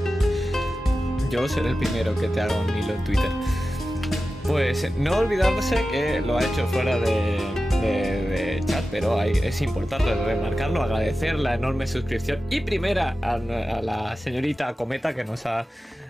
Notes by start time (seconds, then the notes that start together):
Already playing: F2 G#4
0.06 G4
0.20 G#4, kick, snare, closed hi-hat
0.36 F1
0.53 F4 C5, closed hi-hat
0.85 F1 C4, kick, closed hi-hat
1.18 kick, closed hi-hat
1.37 C#5
1.50 F1 D#4 C5, closed hi-hat
1.84 snare, closed hi-hat
2.00 F2
2.16 G#4, closed hi-hat
2.49 F2 A#4, snare, closed hi-hat
2.68 G#4
2.82 F4, closed hi-hat
2.97 F1
3.14 C4 C5, kick, closed hi-hat
3.47 F1, kick, closed hi-hat
3.79 D#4, closed hi-hat
3.95 F1
4.11 snare, closed hi-hat
4.44 F2 G#4, closed hi-hat
4.77 closed hi-hat
4.93 F1
5.09 F4 G#4, closed hi-hat
5.42 F1 C4 C5, kick, closed hi-hat
5.75 A#4, kick, closed hi-hat
6.07 F1 D#4, closed hi-hat
6.40 G#4, snare, closed hi-hat
6.56 F2
6.73 G4 G#4, closed hi-hat
6.92 F4
7.05 F2 G#4, closed hi-hat
7.38 F4, snare, closed hi-hat
7.54 F1 G4
7.70 C4 F4, kick, closed hi-hat
8.03 F1, closed hi-hat
8.36 D#4, closed hi-hat
8.52 F1
8.69 snare, closed hi-hat
9.01 F2 G#4, closed hi-hat
9.34 kick, closed hi-hat
9.50 F1
9.67 F4, closed hi-hat
9.99 F1 F4, kick, crash
10.03 G#4
10.07 C5
10.12 F5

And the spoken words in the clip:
Yo seré el primero que te haga un hilo en Twitter. Pues no olvidarse que lo ha hecho fuera de, chat, pero es importante remarcarlo, agradecer la enorme suscripción y primera a, a la señorita Cometa que nos ha